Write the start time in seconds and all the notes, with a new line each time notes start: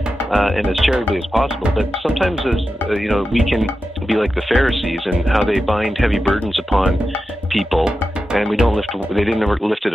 0.06 cowbell, djembe slap
0.20 bombo rim, djembe slap
0.35 bombo rim, cowbell, djembe slap, djembe tone
0.49 bombo rim, djembe slap, djembe bass
0.64 bombo rim, cowbell, djembe tone
0.78 bombo low, djembe slap, djembe tone
0.93 cowbell, djembe slap
1.07 bombo rim, cowbell, djembe bass
1.22 bombo rim, djembe slap, djembe tone
1.36 cowbell, djembe slap, djembe tone
1.51 bombo rim, djembe slap
1.64 bombo low, cowbell, djembe slap, djembe tone, djembe bass
1.80 cowbell, djembe tone
1.94 bombo rim, djembe slap
2.09 bombo rim, cowbell, djembe slap, djembe tone
2.23 bombo rim, djembe slap, djembe bass
2.38 bombo rim, cowbell, djembe slap
2.52 bombo low, djembe tone
2.67 cowbell
2.81 bombo rim, cowbell, djembe bass
2.96 bombo rim, djembe slap, djembe tone
3.10 cowbell, djembe slap, djembe tone
3.25 bombo rim
3.32 djembe tone
3.39 bombo low, cowbell, djembe slap, djembe tone, djembe bass
3.53 bombo rim, cowbell, djembe slap
3.61 djembe tone
3.69 bombo rim
3.82 cowbell, djembe slap, djembe tone
3.97 bombo rim, djembe bass
4.11 bombo rim, cowbell
4.26 bombo low, djembe tone
4.40 bombo rim, cowbell, djembe slap
4.54 bombo rim, cowbell, djembe bass
4.69 djembe slap, djembe tone
4.83 bombo rim, cowbell, djembe tone
4.98 bombo rim
5.12 bombo low, cowbell, djembe slap, djembe tone, djembe bass
5.27 cowbell, djembe bass
5.42 bombo rim, djembe tone
5.55 bombo rim, cowbell, djembe slap, djembe tone
5.70 djembe slap, djembe bass
5.84 bombo rim, cowbell
5.98 bombo low, djembe tone, djembe bass
6.14 cowbell, djembe tone
6.28 bombo rim, cowbell, djembe tone, djembe bass
6.42 bombo rim, djembe slap, djembe tone
6.57 cowbell, djembe slap
6.71 bombo rim, djembe bass
6.86 bombo low, cowbell, djembe slap, djembe tone, djembe bass
7.00 cowbell, djembe tone
7.14 bombo rim, djembe slap
7.29 bombo rim, cowbell, djembe slap, djembe tone
7.43 bombo rim, djembe slap, djembe bass
7.58 bombo rim, cowbell
7.72 bombo low, djembe tone
7.87 cowbell, djembe slap
8.01 bombo rim, cowbell, djembe bass
8.15 bombo rim, djembe slap, djembe tone
8.30 cowbell, djembe slap
8.46 bombo rim
8.59 bombo low, cowbell, djembe slap, djembe tone, djembe bass
8.74 cowbell
8.89 bombo rim, djembe slap
9.03 bombo rim, cowbell, djembe slap, djembe tone
9.18 bombo rim, djembe slap, djembe bass
9.32 bombo rim, cowbell
9.46 bombo low, djembe tone